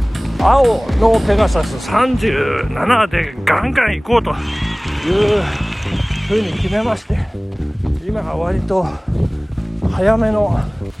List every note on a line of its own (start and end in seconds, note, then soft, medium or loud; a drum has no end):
0.15 0.35 A1 medium
0.15 open hi-hat loud
0.39 0.60 D2 loud
0.39 kick loud
0.39 snare loud
0.64 0.75 A1 medium
0.64 open hi-hat medium
0.89 1.09 D2 medium
0.89 kick loud
1.14 1.34 A1 medium
1.14 snare soft
1.14 open hi-hat loud
1.28 kick medium
1.38 1.50 D2 loud
1.38 kick loud
1.38 snare loud
1.63 1.74 A1 loud
1.63 open hi-hat medium
1.88 1.99 G2 medium
2.13 2.33 G1 medium
2.38 2.58 G2 medium
2.62 2.74 G1 medium
2.87 2.98 G2 medium
3.12 3.23 G1 medium
3.37 3.57 G2 medium
3.62 3.73 D2 medium
3.87 3.98 D2 medium
4.11 4.32 A1 medium
4.37 4.57 D2 medium
4.61 4.72 A1 medium
4.86 4.97 D2 medium
5.10 5.21 A1 medium
5.35 5.55 D2 medium
5.60 5.71 A1 medium
5.85 5.96 G2 medium
6.10 6.30 G1 medium
6.35 6.55 G2 loud
6.59 6.70 G1 medium
6.84 6.95 G2 medium
7.09 7.20 G1 medium
7.34 7.54 G2 medium
7.59 7.70 D2 medium
7.84 7.94 D2 medium
8.08 8.28 A1 medium
8.33 8.53 D2 medium
8.58 8.69 A1 medium
8.83 8.94 D2 medium
9.07 9.18 A1 medium
9.32 9.43 D2 medium
9.57 9.77 A1 medium
9.82 9.93 G2 medium
10.06 10.27 G1 medium
10.31 10.51 G2 medium
10.56 10.67 G1 medium
10.81 10.90 G2 medium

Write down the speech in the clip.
青のペガサス37でガンガン行こうと いうふうに決めまして今は割と早めの